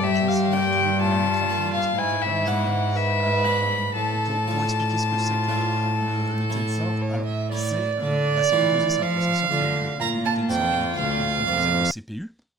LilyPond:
<<
  \new Staff \with { instrumentName = "Violin" } { \time 4/4 \key d \minor \tempo 4 = 61 e''16 f''16 g''8 a''8. f''16 gis''16 e''16 fis''8 e''8 b''8 | a''2. r4 | r2 f'2 | }
  \new Staff \with { instrumentName = "Violin" } { \time 4/4 \key d \minor g'4 f'4 e'4 b'4 | a'4 f'4 a'4 cis''16 e''16 d''8 | d''4 f''4 bes''16 a''16 g''8 f''4 | }
  \new Staff \with { instrumentName = "Harpsichord" } { \time 4/4 \key d \minor r8 <bes d' d''>4 <bes d' d''>8 r8 <b e' d''>4 <b e' d''>8 | r8 <a f' d''>4 <a f' d''>8 r8 <a e' cis''>4 <a e' cis''>8 | r8 <a f' d''>4 <a f' d''>8 r8 <bes d' d''>4 <bes d' d''>8 | }
  \new Staff \with { instrumentName = "Harpsichord" } { \clef bass \time 4/4 \key d \minor g,2 gis,2 | a,1 | d8 e8 f8 d8 bes,8 f,8 d,8 f,8 | }
  \new Staff \with { instrumentName = "Cello" } { \clef bass \time 4/4 \key d \minor g,2 gis,2 | a,1 | d8 e8 f8 d8 bes,8 f,8 d,8 f,8 | }
>>